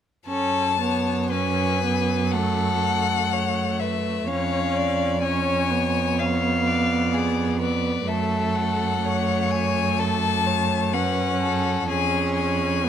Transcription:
0.27 4.24 F#2 soft
0.27 0.77 C#4 soft
0.27 0.76 A4 soft
0.27 1.28 A5 medium
0.81 1.34 B3 soft
0.81 1.33 C#5 soft
1.31 1.84 C#4 soft
1.31 2.35 B4 soft
1.31 2.33 G#5 medium
1.84 2.35 B3 soft
2.32 2.81 A3 soft
2.32 3.34 A4 soft
2.32 3.81 F#5 medium
2.82 4.29 A3 soft
3.33 3.82 C#5 soft
3.80 4.27 B4 soft
3.80 4.30 E5 soft
4.27 8.03 F2 soft
4.27 5.22 C#4 soft
4.27 4.78 C#5 soft
4.27 5.22 F5 medium
4.76 5.25 D5 soft
5.22 5.72 C#4 soft
5.22 6.20 C#5 soft
5.22 6.22 G#5 medium
5.71 8.07 B3 soft
6.19 6.68 C#5 medium
6.19 7.15 F5 soft
6.67 7.60 D5 medium
7.14 7.61 G#4 soft
7.61 8.10 B4 soft
7.61 8.09 D5 soft
8.07 11.85 F#2 soft
8.07 9.01 A3 soft
8.07 9.06 A4 soft
8.07 8.57 E5 soft
8.55 9.52 F#5 medium
9.03 10.95 A3 soft
9.03 10.01 C#5 soft
9.51 10.00 G#5 medium
9.98 10.48 A4 soft
9.98 10.94 A5 medium
10.47 10.95 C#5 soft
10.93 11.89 C#4 soft
10.93 11.41 B4 soft
10.93 11.88 F#5 medium
11.42 11.91 A4 soft
11.88 12.88 F2 soft
11.88 12.86 C#4 soft
11.88 12.84 G#4 soft
11.88 12.35 G#5 medium
12.35 12.88 G#5 medium
12.84 12.88 B3 soft

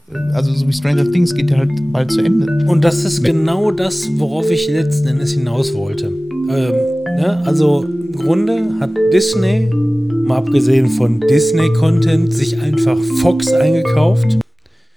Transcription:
0.15 1.28 D3 medium
0.54 0.91 B3 soft
0.93 1.27 B3 soft
0.93 1.28 F4 medium
1.31 2.44 D3 medium
1.70 2.08 A3 soft
2.09 2.44 A3 soft
2.09 2.44 E4 medium
2.48 4.74 D3 medium
2.86 3.48 F4 soft
3.26 3.64 G4 soft
3.64 4.25 F4 soft
4.03 4.63 A3 soft
4.40 4.78 A4 medium
4.78 7.03 D3 medium
5.17 5.78 F4 soft
5.56 5.93 G4 soft
5.93 6.54 F4 soft
6.31 6.92 C4 soft
6.69 7.07 C5 medium
7.06 9.30 F3 medium
7.46 8.06 E4 soft
7.83 8.21 F4 soft
8.21 8.81 E4 medium
8.58 9.19 A3 soft
8.96 9.34 A4 medium
9.33 11.55 A#2 medium
9.72 10.32 D4 medium
10.10 10.47 E4 soft
10.47 11.07 D4 medium
10.85 11.45 A3 medium
11.22 11.60 A4 medium
11.59 13.81 A#2 medium
11.97 12.57 E4 medium
12.35 12.72 F4 soft
12.73 13.33 E4 medium
13.10 13.70 C4 medium
13.47 13.85 C5 medium
13.85 14.41 A#2 medium
14.24 14.41 A3 medium

